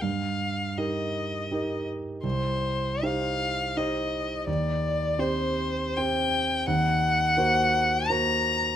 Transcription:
0.01 0.76 G2 soft
0.01 0.79 F5 medium
0.77 1.47 D#4 soft
0.77 1.47 G4 soft
0.77 1.48 A#4 soft
0.77 1.87 D#5 medium
1.51 2.20 D#4 soft
1.51 2.20 G4 soft
1.51 2.20 A#4 soft
2.23 3.01 C2 soft
2.23 3.06 C5 medium
3.02 3.73 D#4 soft
3.02 3.73 G4 soft
3.02 3.73 C5 soft
3.02 3.78 F5 medium
3.77 4.43 D#4 soft
3.77 4.43 G4 soft
3.77 4.44 C5 soft
3.77 4.47 D#5 medium
4.47 5.17 D#2 medium
4.47 5.21 D5 medium
5.18 5.94 C4 soft
5.18 5.94 G4 soft
5.18 5.94 C5 soft
5.18 5.98 C5 medium
5.97 6.64 C4 soft
5.97 6.64 G4 soft
5.97 6.64 C5 soft
5.97 6.68 G5 medium
6.66 7.35 D#2 medium
6.66 8.09 F#5 medium
7.37 8.05 A#3 soft
7.37 8.05 F#4 soft
7.37 8.05 C5 soft
8.07 8.76 A#3 soft
8.07 8.76 F#4 soft
8.07 8.76 C5 soft
8.07 8.76 A#5 medium

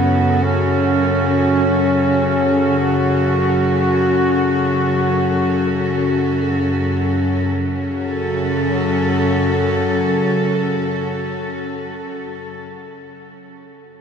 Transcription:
0.00 7.47 F#2 medium
0.00 7.47 C#3 medium
0.00 7.49 F#3 medium
0.00 0.46 B3 medium
0.00 7.50 C#4 medium
0.00 7.49 F#4 medium
0.00 7.50 A4 medium
0.44 2.78 C#4 medium
2.79 6.28 F#4 medium
7.48 12.04 F#2 medium
7.48 12.04 C#3 medium
7.48 12.06 F#3 medium
7.68 12.24 C#4 medium
7.85 12.41 F#4 medium
8.02 12.58 A4 medium

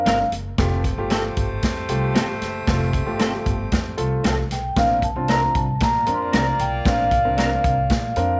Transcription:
0.00 0.28 F3 medium
0.00 0.22 C4 medium
0.00 0.22 D4 medium
0.00 0.28 D4 medium
0.00 0.22 A#4 medium
0.00 0.28 A#4 medium
0.00 0.29 F5 medium
0.06 0.27 G1 medium
0.06 0.17 C4 medium
0.06 0.17 D4 medium
0.06 0.18 A#4 loud
0.06 snare loud
0.06 closed hi-hat medium
0.32 0.53 F#1 medium
0.32 closed hi-hat medium
0.58 0.90 F1 loud
0.58 4.47 A3 medium
0.58 0.80 A3 medium
0.58 0.80 F4 medium
0.58 4.47 G4 medium
0.58 0.80 G4 medium
0.58 4.47 C5 medium
0.58 kick loud
0.58 snare loud
0.58 closed hi-hat medium
0.84 kick medium
0.84 closed hi-hat medium
0.98 1.29 G1 medium
0.98 1.47 A3 medium
0.98 1.47 F4 medium
0.98 1.47 G4 medium
1.10 1.22 C4 medium
1.10 1.22 G4 medium
1.10 1.22 A4 medium
1.10 snare medium
1.10 closed hi-hat medium
1.36 1.58 G1 medium
1.36 kick medium
1.36 closed hi-hat medium
1.62 1.84 F2 medium
1.62 kick medium
1.62 snare medium
1.62 closed hi-hat medium
1.88 2.10 C2 medium
1.88 2.31 A3 medium
1.88 2.31 F4 medium
1.88 2.31 G4 medium
1.88 closed hi-hat medium
2.15 2.36 G1 medium
2.15 2.26 C4 medium
2.15 2.27 G4 medium
2.15 2.27 A4 loud
2.15 snare loud
2.15 closed hi-hat medium
2.42 2.62 F#1 medium
2.42 snare soft
2.42 closed hi-hat medium
2.67 2.99 F1 loud
2.67 2.89 A3 medium
2.67 2.89 F4 medium
2.67 2.89 A4 medium
2.67 kick loud
2.67 snare loud
2.67 closed hi-hat medium
2.93 kick medium
2.93 closed hi-hat medium
3.06 3.39 G1 medium
3.06 3.55 A3 medium
3.06 3.55 F4 medium
3.06 3.55 G4 medium
3.19 3.31 C4 medium
3.19 3.31 G4 medium
3.19 3.31 A4 medium
3.19 snare medium
3.19 closed hi-hat medium
3.46 3.67 G1 medium
3.46 kick medium
3.46 closed hi-hat medium
3.72 3.93 F2 medium
3.72 kick medium
3.72 snare medium
3.72 closed hi-hat medium
3.97 4.19 C2 medium
3.97 4.40 A3 medium
3.97 4.40 F4 medium
3.97 4.40 A4 medium
3.97 closed hi-hat medium
4.24 4.45 C2 medium
4.24 4.35 C4 medium
4.24 4.36 G4 medium
4.24 4.36 A4 medium
4.24 snare loud
4.24 closed hi-hat medium
4.51 4.72 B1 medium
4.51 4.78 G5 medium
4.51 snare soft
4.51 closed hi-hat medium
4.76 5.08 A#1 loud
4.76 4.97 C4 medium
4.76 4.97 D4 medium
4.76 4.98 A#4 medium
4.76 5.04 F5 medium
4.76 kick loud
4.76 snare loud
4.76 closed hi-hat medium
5.02 5.28 A5 medium
5.02 kick medium
5.02 closed hi-hat medium
5.16 5.47 C2 medium
5.16 5.65 C4 medium
5.16 5.65 D4 medium
5.16 5.65 F4 medium
5.28 5.40 C4 medium
5.28 5.40 D4 medium
5.28 5.40 A#4 medium
5.28 5.56 A#5 loud
5.28 snare medium
5.28 closed hi-hat medium
5.55 5.76 C2 medium
5.55 5.82 A5 medium
5.55 kick medium
5.55 closed hi-hat medium
5.80 6.02 A#2 medium
5.80 8.39 A#3 medium
5.80 8.39 F4 medium
5.80 8.39 D5 medium
5.80 6.15 A#5 loud
5.80 kick medium
5.80 snare medium
5.80 closed hi-hat medium
6.06 6.28 F2 medium
6.06 6.49 C4 medium
6.06 6.49 D4 medium
6.06 6.49 A#4 medium
6.06 closed hi-hat medium
6.14 6.20 C6 medium
6.22 6.62 A#5 medium
6.33 6.54 C2 medium
6.33 6.44 C4 medium
6.33 6.45 D4 medium
6.33 6.45 A#4 medium
6.33 snare loud
6.33 closed hi-hat medium
6.59 6.81 B1 medium
6.59 6.87 G5 medium
6.59 closed hi-hat medium
6.85 7.17 A#1 loud
6.85 7.07 C4 medium
6.85 7.06 D4 medium
6.85 7.07 A#4 medium
6.85 8.39 F5 medium
6.85 kick loud
6.85 snare loud
6.85 closed hi-hat medium
7.11 kick medium
7.11 closed hi-hat medium
7.24 7.56 C2 medium
7.24 7.74 C4 medium
7.24 7.73 D4 medium
7.24 7.74 A#4 medium
7.37 7.49 C4 medium
7.37 7.49 D4 medium
7.37 7.49 A#4 medium
7.37 snare medium
7.37 closed hi-hat medium
7.64 7.85 C2 medium
7.64 kick medium
7.64 closed hi-hat medium
7.90 8.11 A#2 loud
7.90 kick medium
7.90 snare medium
7.90 closed hi-hat medium
8.16 8.37 F2 medium
8.16 8.39 C4 medium
8.16 8.39 D4 medium
8.16 8.39 A#4 medium
8.16 closed hi-hat medium

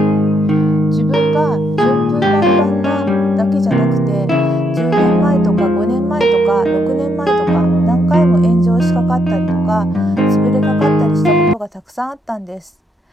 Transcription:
0.00 2.22 G#2 medium
0.00 0.48 D#3 soft
0.00 2.43 C4 soft
0.00 2.44 D#4 soft
0.00 1.13 G#4 medium
0.49 2.44 D#3 medium
1.14 1.78 A#4 medium
1.78 2.24 A#2 medium
1.78 2.22 G#4 medium
2.22 2.44 G#2 medium
2.22 2.42 G4 medium
2.42 3.69 G2 medium
2.42 3.06 G3 soft
2.42 2.58 F4 medium
2.47 3.69 A#3 soft
2.47 2.83 C#4 soft
2.84 4.29 C#4 medium
3.07 3.68 G3 medium
3.71 4.31 C3 medium
3.71 4.76 E3 soft
3.71 4.95 A#3 soft
4.29 4.76 C#3 medium
4.29 4.94 E4 medium
4.77 4.96 E3 medium
4.92 7.46 F2 medium
4.92 6.20 G#4 medium
4.97 5.58 F3 soft
4.97 8.79 G#3 soft
4.97 6.65 D#4 soft
5.58 7.45 F3 medium
6.21 7.26 A#4 loud
6.65 7.48 D#4 soft
7.27 10.13 G#4 medium
7.47 9.46 F2 medium
7.47 8.78 D#4 soft
8.14 10.12 F3 medium
8.80 9.25 D#4 soft
9.26 10.13 D#4 soft
9.48 9.94 F2 medium
9.95 10.15 G2 soft
10.17 11.46 G#2 medium
10.17 10.80 D#3 soft
10.17 11.54 C4 soft
10.17 10.61 D#4 soft
10.63 11.54 D#4 soft
10.81 11.54 D#3 medium
10.81 11.25 G#4 medium
11.25 11.54 F4 medium
11.47 11.54 G#2 medium

